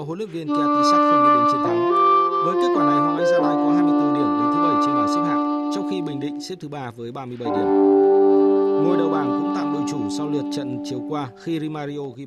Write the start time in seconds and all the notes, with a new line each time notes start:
0.46 D4
1.64 F3 F4
1.90 G4
2.30 G4
2.52 F4
2.75 D4
3.18 C5
3.38 D3 D4
7.45 D3
7.50 G3
7.55 D4